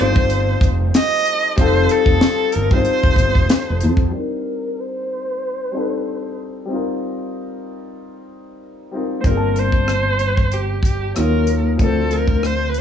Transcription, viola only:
0, 0, Header, 1, 2, 480
1, 0, Start_track
1, 0, Tempo, 638298
1, 1184, Time_signature, 4, 2, 24, 8
1, 9627, End_track
2, 0, Start_track
2, 0, Title_t, "Viola"
2, 0, Program_c, 0, 41
2, 0, Note_on_c, 0, 72, 84
2, 472, Note_off_c, 0, 72, 0
2, 716, Note_on_c, 0, 75, 99
2, 1160, Note_off_c, 0, 75, 0
2, 1193, Note_on_c, 0, 72, 93
2, 1432, Note_on_c, 0, 69, 88
2, 1444, Note_off_c, 0, 72, 0
2, 1912, Note_on_c, 0, 70, 78
2, 1923, Note_off_c, 0, 69, 0
2, 2052, Note_on_c, 0, 72, 87
2, 2064, Note_off_c, 0, 70, 0
2, 2869, Note_off_c, 0, 72, 0
2, 3121, Note_on_c, 0, 70, 74
2, 3604, Note_on_c, 0, 72, 94
2, 3616, Note_off_c, 0, 70, 0
2, 4794, Note_off_c, 0, 72, 0
2, 6922, Note_on_c, 0, 72, 60
2, 6965, Note_on_c, 0, 70, 83
2, 6976, Note_off_c, 0, 72, 0
2, 7206, Note_on_c, 0, 72, 93
2, 7217, Note_off_c, 0, 70, 0
2, 7923, Note_on_c, 0, 67, 74
2, 7934, Note_off_c, 0, 72, 0
2, 8154, Note_off_c, 0, 67, 0
2, 8160, Note_on_c, 0, 67, 66
2, 8376, Note_off_c, 0, 67, 0
2, 8400, Note_on_c, 0, 70, 75
2, 8745, Note_off_c, 0, 70, 0
2, 8878, Note_on_c, 0, 69, 70
2, 9120, Note_on_c, 0, 70, 76
2, 9131, Note_off_c, 0, 69, 0
2, 9369, Note_on_c, 0, 72, 77
2, 9381, Note_off_c, 0, 70, 0
2, 9552, Note_off_c, 0, 72, 0
2, 9557, Note_on_c, 0, 71, 51
2, 9618, Note_off_c, 0, 71, 0
2, 9627, End_track
0, 0, End_of_file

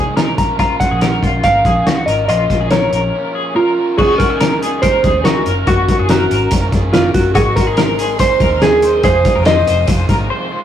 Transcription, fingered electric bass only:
0, 0, Header, 1, 2, 480
1, 0, Start_track
1, 0, Tempo, 422238
1, 672, Time_signature, 4, 2, 24, 8
1, 12106, End_track
2, 0, Start_track
2, 0, Title_t, "Fingered electric bass"
2, 0, Program_c, 0, 33
2, 0, Note_on_c, 0, 36, 86
2, 438, Note_off_c, 0, 36, 0
2, 438, Note_on_c, 0, 34, 104
2, 845, Note_off_c, 0, 34, 0
2, 1037, Note_on_c, 0, 34, 84
2, 1343, Note_off_c, 0, 34, 0
2, 1398, Note_on_c, 0, 34, 80
2, 1602, Note_off_c, 0, 34, 0
2, 1641, Note_on_c, 0, 32, 83
2, 1844, Note_off_c, 0, 32, 0
2, 1875, Note_on_c, 0, 34, 86
2, 2081, Note_off_c, 0, 34, 0
2, 2116, Note_on_c, 0, 37, 82
2, 2322, Note_off_c, 0, 37, 0
2, 2355, Note_on_c, 0, 32, 84
2, 2561, Note_off_c, 0, 32, 0
2, 2588, Note_on_c, 0, 34, 95
2, 2798, Note_off_c, 0, 34, 0
2, 2847, Note_on_c, 0, 34, 82
2, 3254, Note_off_c, 0, 34, 0
2, 3321, Note_on_c, 0, 34, 84
2, 3526, Note_off_c, 0, 34, 0
2, 4533, Note_on_c, 0, 37, 94
2, 5685, Note_off_c, 0, 37, 0
2, 5732, Note_on_c, 0, 39, 90
2, 5934, Note_off_c, 0, 39, 0
2, 6211, Note_on_c, 0, 30, 102
2, 6413, Note_off_c, 0, 30, 0
2, 6453, Note_on_c, 0, 30, 102
2, 6654, Note_off_c, 0, 30, 0
2, 6811, Note_on_c, 0, 30, 94
2, 7115, Note_off_c, 0, 30, 0
2, 7176, Note_on_c, 0, 32, 94
2, 7376, Note_off_c, 0, 32, 0
2, 7410, Note_on_c, 0, 30, 86
2, 7612, Note_off_c, 0, 30, 0
2, 7649, Note_on_c, 0, 30, 96
2, 8055, Note_off_c, 0, 30, 0
2, 8127, Note_on_c, 0, 30, 94
2, 8362, Note_off_c, 0, 30, 0
2, 8362, Note_on_c, 0, 32, 101
2, 9515, Note_off_c, 0, 32, 0
2, 9555, Note_on_c, 0, 39, 95
2, 10240, Note_off_c, 0, 39, 0
2, 10278, Note_on_c, 0, 29, 109
2, 10482, Note_off_c, 0, 29, 0
2, 10643, Note_on_c, 0, 29, 95
2, 10946, Note_off_c, 0, 29, 0
2, 11005, Note_on_c, 0, 29, 90
2, 11205, Note_off_c, 0, 29, 0
2, 11234, Note_on_c, 0, 29, 98
2, 11438, Note_off_c, 0, 29, 0
2, 11471, Note_on_c, 0, 32, 89
2, 11675, Note_off_c, 0, 32, 0
2, 12106, End_track
0, 0, End_of_file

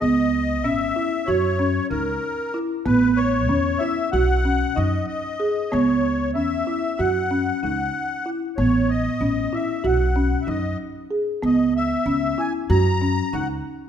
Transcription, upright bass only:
0, 0, Header, 1, 2, 480
1, 0, Start_track
1, 0, Key_signature, 4, "minor"
1, 0, Tempo, 634249
1, 13, Time_signature, 9, 3, 24, 8
1, 10510, End_track
2, 0, Start_track
2, 0, Title_t, "Upright bass"
2, 0, Program_c, 0, 32
2, 15, Note_on_c, 0, 37, 89
2, 495, Note_off_c, 0, 37, 0
2, 495, Note_on_c, 0, 32, 89
2, 680, Note_off_c, 0, 32, 0
2, 969, Note_on_c, 0, 42, 94
2, 1342, Note_off_c, 0, 42, 0
2, 1443, Note_on_c, 0, 37, 84
2, 1633, Note_off_c, 0, 37, 0
2, 2162, Note_on_c, 0, 33, 91
2, 2645, Note_off_c, 0, 33, 0
2, 2645, Note_on_c, 0, 40, 88
2, 2834, Note_off_c, 0, 40, 0
2, 3127, Note_on_c, 0, 35, 90
2, 3501, Note_off_c, 0, 35, 0
2, 3612, Note_on_c, 0, 42, 90
2, 3798, Note_off_c, 0, 42, 0
2, 4337, Note_on_c, 0, 37, 98
2, 4813, Note_off_c, 0, 37, 0
2, 4813, Note_on_c, 0, 40, 89
2, 4999, Note_off_c, 0, 40, 0
2, 5293, Note_on_c, 0, 42, 84
2, 5664, Note_off_c, 0, 42, 0
2, 5775, Note_on_c, 0, 37, 76
2, 5960, Note_off_c, 0, 37, 0
2, 6492, Note_on_c, 0, 33, 98
2, 6863, Note_off_c, 0, 33, 0
2, 6966, Note_on_c, 0, 33, 87
2, 7154, Note_off_c, 0, 33, 0
2, 7449, Note_on_c, 0, 35, 92
2, 7821, Note_off_c, 0, 35, 0
2, 7929, Note_on_c, 0, 42, 87
2, 8115, Note_off_c, 0, 42, 0
2, 8652, Note_on_c, 0, 37, 95
2, 9023, Note_off_c, 0, 37, 0
2, 9124, Note_on_c, 0, 37, 91
2, 9313, Note_off_c, 0, 37, 0
2, 9609, Note_on_c, 0, 42, 101
2, 9981, Note_off_c, 0, 42, 0
2, 10091, Note_on_c, 0, 37, 90
2, 10277, Note_off_c, 0, 37, 0
2, 10510, End_track
0, 0, End_of_file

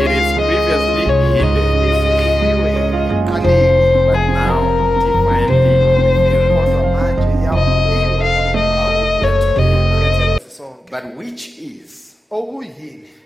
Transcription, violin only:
0, 0, Header, 1, 2, 480
1, 0, Start_track
1, 0, Tempo, 680272
1, 987, Time_signature, 6, 3, 24, 8
1, 7327, End_track
2, 0, Start_track
2, 0, Title_t, "Violin"
2, 0, Program_c, 0, 40
2, 44, Note_on_c, 0, 77, 79
2, 275, Note_off_c, 0, 77, 0
2, 287, Note_on_c, 0, 75, 80
2, 770, Note_on_c, 0, 73, 67
2, 781, Note_off_c, 0, 75, 0
2, 1009, Note_on_c, 0, 75, 73
2, 1020, Note_off_c, 0, 73, 0
2, 2198, Note_off_c, 0, 75, 0
2, 2438, Note_on_c, 0, 72, 82
2, 2921, Note_on_c, 0, 68, 71
2, 2932, Note_off_c, 0, 72, 0
2, 3164, Note_on_c, 0, 70, 78
2, 3174, Note_off_c, 0, 68, 0
2, 3875, Note_off_c, 0, 70, 0
2, 3886, Note_on_c, 0, 72, 81
2, 5048, Note_off_c, 0, 72, 0
2, 5327, Note_on_c, 0, 75, 77
2, 5768, Note_off_c, 0, 75, 0
2, 5803, Note_on_c, 0, 77, 78
2, 6018, Note_off_c, 0, 77, 0
2, 6039, Note_on_c, 0, 75, 78
2, 6518, Note_on_c, 0, 73, 72
2, 6529, Note_off_c, 0, 75, 0
2, 6759, Note_on_c, 0, 75, 72
2, 6770, Note_off_c, 0, 73, 0
2, 7327, Note_off_c, 0, 75, 0
2, 7327, End_track
0, 0, End_of_file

